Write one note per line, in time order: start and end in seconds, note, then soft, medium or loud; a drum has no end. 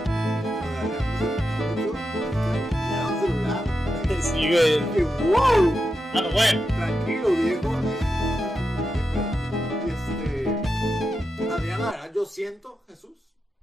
0.05 0.38 A1 loud
0.05 0.41 E4 medium
0.05 0.41 A5 medium
0.05 kick medium
0.16 snare soft
0.23 0.38 A3 medium
0.23 0.39 C4 medium
0.23 0.38 E4 medium
0.23 0.39 A4 medium
0.23 snare soft
0.36 snare soft
0.41 0.56 A3 medium
0.41 0.57 C4 medium
0.41 0.57 E4 medium
0.41 0.63 E4 medium
0.41 0.57 A4 medium
0.41 0.64 G#5 medium
0.41 snare soft
0.54 snare soft
0.61 0.84 E2 medium
0.61 0.88 C4 medium
0.61 0.87 E5 medium
0.61 snare soft
0.81 0.95 A3 medium
0.81 0.95 C4 medium
0.81 0.96 E4 medium
0.81 0.96 A4 medium
0.81 snare soft
0.88 1.01 D4 medium
0.88 1.01 F5 medium
0.92 snare soft
0.99 1.22 A1 loud
0.99 1.22 C4 medium
0.99 1.22 E5 medium
0.99 kick medium
0.99 snare soft
1.19 1.34 A3 medium
1.19 1.34 C4 medium
1.19 1.42 D4 medium
1.19 1.34 E4 medium
1.19 1.35 A4 medium
1.19 1.41 F5 medium
1.19 snare soft
1.31 snare soft
1.38 1.71 A1 loud
1.38 1.61 C4 medium
1.38 1.61 E5 loud
1.38 kick medium
1.49 snare soft
1.57 1.72 A3 medium
1.57 1.75 B3 medium
1.57 1.72 C4 medium
1.57 1.72 E4 medium
1.57 1.72 A4 medium
1.57 1.76 D5 medium
1.57 snare soft
1.67 snare soft
1.75 1.89 A3 medium
1.75 1.90 C4 medium
1.75 1.84 C4 medium
1.75 1.90 E4 medium
1.75 1.90 A4 medium
1.75 1.84 E5 medium
1.75 snare soft
1.86 snare soft
1.92 2.16 E2 medium
1.92 2.21 C4 medium
1.92 2.23 E5 medium
1.92 snare soft
2.13 2.28 A3 medium
2.13 2.28 C4 medium
2.13 2.29 E4 medium
2.13 2.29 A4 medium
2.13 snare soft
2.20 2.32 B3 medium
2.20 2.32 D5 medium
2.24 snare soft
2.32 2.55 A1 loud
2.32 2.55 A3 medium
2.32 2.55 D5 medium
2.32 kick medium
2.32 snare soft
2.52 2.67 A3 medium
2.52 2.67 C4 medium
2.52 2.71 C4 medium
2.52 2.68 E4 medium
2.52 2.68 A4 medium
2.52 2.70 E5 medium
2.52 snare soft
2.63 snare soft
2.71 3.05 E1 loud
2.71 3.09 E4 medium
2.71 3.09 A5 loud
2.71 kick medium
2.81 snare soft
2.89 3.04 G#3 medium
2.89 3.04 B3 medium
2.89 3.04 E4 medium
2.89 3.05 G#4 medium
2.89 snare soft
3.06 3.22 G#3 medium
3.06 3.22 B3 medium
3.06 3.23 E4 medium
3.06 3.30 E4 medium
3.06 3.22 G#4 medium
3.06 3.26 G#5 medium
3.06 snare soft
3.19 snare soft
3.25 3.50 B1 loud
3.25 3.54 B3 medium
3.25 3.52 E5 medium
3.25 snare soft
3.45 3.60 G#3 medium
3.45 3.61 B3 medium
3.45 3.61 E4 medium
3.45 3.61 G#4 medium
3.45 snare soft
3.54 3.66 D4 medium
3.54 3.64 F5 medium
3.54 snare soft
3.65 3.89 E1 loud
3.65 3.89 B3 medium
3.65 3.87 E5 medium
3.65 kick medium
3.65 snare soft
3.84 3.99 G#3 medium
3.84 4.00 B3 medium
3.84 4.05 D4 medium
3.84 4.00 E4 medium
3.84 4.00 G#4 medium
3.84 4.04 F5 medium
3.84 snare soft
3.95 snare soft
4.04 4.37 E1 loud
4.04 4.26 B3 medium
4.04 4.26 E5 medium
4.04 kick medium
4.13 snare soft
4.22 4.37 G#3 medium
4.22 4.37 B3 soft
4.22 4.45 B3 medium
4.22 4.38 E4 medium
4.22 4.38 G#4 medium
4.22 4.43 D5 medium
4.22 snare soft
4.33 snare soft
4.40 4.55 G#3 medium
4.40 4.55 B3 medium
4.40 4.59 C4 medium
4.40 4.55 E4 medium
4.40 4.56 G#4 medium
4.40 4.59 E5 medium
4.40 snare soft
4.52 snare soft
4.59 4.82 B1 medium
4.59 4.86 B3 medium
4.59 4.88 E5 medium
4.59 snare soft
4.71 snare soft
4.79 4.94 G#3 medium
4.79 4.94 B3 medium
4.79 4.94 E4 medium
4.79 4.95 G#4 medium
4.79 snare soft
4.86 4.94 B3 medium
4.86 4.92 D5 medium
4.91 5.00 E5 medium
4.91 snare soft
4.95 5.22 E1 medium
4.95 5.02 C4 medium
4.95 5.20 D5 medium
4.95 kick medium
4.99 5.22 B3 medium
4.99 snare soft
5.10 snare soft
5.18 5.33 G#3 medium
5.18 5.33 B3 medium
5.18 5.40 C4 medium
5.18 5.33 E4 medium
5.18 5.33 G#4 medium
5.18 5.38 E5 medium
5.18 snare soft
5.37 5.70 A1 loud
5.37 5.75 E4 loud
5.37 5.74 A5 loud
5.37 kick medium
5.48 snare soft
5.56 5.70 A3 medium
5.56 5.70 C4 soft
5.56 5.70 E4 medium
5.56 5.71 A4 medium
5.56 snare soft
5.66 snare soft
5.73 5.87 A3 medium
5.73 5.88 C4 medium
5.73 5.88 E4 medium
5.73 5.92 E4 medium
5.73 5.88 A4 medium
5.73 5.91 G#5 medium
5.73 snare soft
5.84 snare soft
5.92 6.15 E2 medium
5.92 6.22 C4 medium
5.92 6.20 E5 medium
5.92 snare soft
6.13 6.27 A3 medium
6.13 6.27 C4 medium
6.13 6.27 E4 medium
6.13 6.27 A4 medium
6.13 snare soft
6.19 6.35 D4 medium
6.19 6.31 F5 medium
6.23 snare soft
6.29 6.54 A1 loud
6.29 6.54 C4 medium
6.29 6.51 E5 medium
6.29 kick medium
6.29 snare soft
6.50 6.65 A3 medium
6.50 6.65 C4 medium
6.50 6.69 D4 medium
6.50 6.65 E4 medium
6.50 6.66 A4 medium
6.50 6.67 F5 medium
6.50 snare soft
6.61 snare soft
6.67 7.02 A1 loud
6.67 6.91 C4 medium
6.67 6.89 E5 medium
6.67 kick medium
6.79 snare soft
6.87 7.01 A3 medium
6.87 7.09 B3 medium
6.87 7.02 C4 medium
6.87 7.02 E4 soft
6.87 7.03 A4 medium
6.87 7.08 D5 medium
6.87 snare soft
6.99 snare soft
7.06 7.20 A3 medium
7.06 7.20 C4 medium
7.06 7.24 C4 medium
7.06 7.21 E4 medium
7.06 7.21 A4 medium
7.06 7.24 E5 medium
7.15 snare soft
7.24 7.47 E2 medium
7.24 7.52 C4 medium
7.24 7.52 E5 medium
7.24 snare soft
7.42 7.57 A3 medium
7.42 7.58 C4 medium
7.42 7.58 E4 medium
7.42 7.58 A4 medium
7.42 snare soft
7.51 7.62 B3 medium
7.51 7.63 D5 medium
7.55 snare soft
7.62 7.85 F1 loud
7.62 7.70 A3 medium
7.62 7.70 D5 medium
7.62 kick medium
7.62 snare soft
7.68 7.74 C4 medium
7.68 7.75 E5 medium
7.73 7.82 B3 medium
7.73 7.83 D5 medium
7.81 7.96 A3 medium
7.81 7.97 C4 medium
7.81 8.02 C4 medium
7.81 7.97 E4 medium
7.81 7.97 A4 medium
7.81 8.03 E5 medium
7.81 snare soft
7.93 snare soft
8.00 8.34 E1 loud
8.00 8.39 E4 medium
8.00 8.40 A5 loud
8.00 kick medium
8.12 snare soft
8.19 8.34 G#3 medium
8.19 8.34 B3 medium
8.19 8.34 E4 medium
8.19 8.35 G#4 medium
8.19 snare soft
8.30 snare soft
8.37 8.51 G#3 medium
8.37 8.52 B3 medium
8.37 8.52 E4 medium
8.37 8.57 E4 medium
8.37 8.52 G#4 medium
8.37 8.57 G#5 medium
8.37 snare soft
8.48 snare soft
8.55 8.79 B1 loud
8.55 8.81 B3 medium
8.55 8.82 E5 medium
8.55 snare soft
8.75 8.90 G#3 medium
8.75 8.90 B3 medium
8.75 8.91 E4 medium
8.75 8.91 G#4 medium
8.75 snare soft
8.82 8.96 D4 medium
8.82 8.96 F5 medium
8.87 snare soft
8.94 9.17 E1 loud
8.94 9.15 B3 medium
8.94 9.16 E5 medium
8.94 kick medium
8.94 snare soft
9.14 9.29 G#3 medium
9.14 9.29 B3 medium
9.14 9.33 D4 medium
9.14 9.29 E4 medium
9.14 9.29 G#4 medium
9.14 9.34 F5 medium
9.14 snare soft
9.25 snare soft
9.31 9.65 E1 loud
9.31 9.51 B3 medium
9.31 9.51 E5 medium
9.31 kick medium
9.43 snare soft
9.51 9.66 G#3 medium
9.51 9.65 B3 medium
9.51 9.72 C4 medium
9.51 9.66 E4 medium
9.51 9.66 G#4 medium
9.51 9.71 E5 medium
9.51 snare soft
9.62 snare soft
9.69 9.83 G#3 medium
9.69 9.83 B3 medium
9.69 9.88 B3 medium
9.69 9.84 E4 soft
9.69 9.84 G#4 medium
9.69 9.87 D5 medium
9.69 snare soft
9.80 snare soft
9.86 10.10 B1 medium
9.86 10.43 B3 medium
9.86 10.42 E5 medium
9.86 snare soft
10.07 10.22 G#3 medium
10.07 10.22 B3 medium
10.07 10.22 E4 medium
10.07 10.22 G#4 medium
10.07 snare soft
10.17 snare soft
10.24 10.48 E1 medium
10.24 kick medium
10.24 snare soft
10.36 snare soft
10.45 10.60 G#3 medium
10.45 10.60 B3 medium
10.45 10.60 E4 medium
10.45 10.60 G#4 medium
10.45 snare soft
10.56 snare soft
10.63 10.96 A1 loud
10.63 11.02 A5 loud
10.63 kick medium
10.75 snare soft
10.81 10.96 A3 medium
10.81 10.96 C4 medium
10.81 10.97 E4 medium
10.81 10.97 A4 medium
10.81 snare soft
10.93 snare soft
10.99 11.14 A3 medium
10.99 11.14 C4 medium
10.99 11.15 E4 medium
10.99 11.15 A4 medium
10.99 11.16 G#5 medium
10.99 snare soft
11.11 11.21 F5 medium
11.11 snare soft
11.19 11.42 E2 medium
11.19 11.47 E5 medium
11.19 snare soft
11.38 11.53 A3 medium
11.38 11.53 C4 medium
11.38 11.53 E4 medium
11.38 11.54 A4 medium
11.38 snare soft
11.46 11.59 F5 medium
11.46 snare soft
11.58 11.81 A1 medium
11.58 11.81 E5 loud
11.58 kick medium
11.58 snare soft
11.77 11.91 A3 medium
11.77 11.91 C4 medium
11.77 11.91 E4 medium
11.77 11.91 A4 medium
11.77 11.91 F5 medium
11.77 snare soft
11.88 snare soft